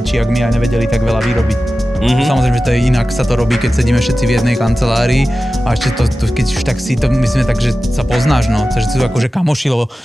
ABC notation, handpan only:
X:1
M:4/4
L:1/16
Q:"Swing 16ths" 1/4=104
K:F#m
V:1 name="Handpan"
F, F, B, C C C A, F F, C F, A, F, F, B, C | C C A, F F, C F, A, F, F, B, C C C A, F | F, C F, A, F, F, B, C C C A, F F, C F, A, | F, C F, A, F, F, B, C C C A, F F, C F, A, |]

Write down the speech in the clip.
väčší, ak my aj nevedeli tak veľa vyrobiť. Mhm. Mm. Samozrejme, že to je inak sa to robí, keď sedíme všetci v jednej kancelárii a ešte to, to keď už tak si to myslíme tak, že sa poznáš, no, to, že sú akože kamoši, lebo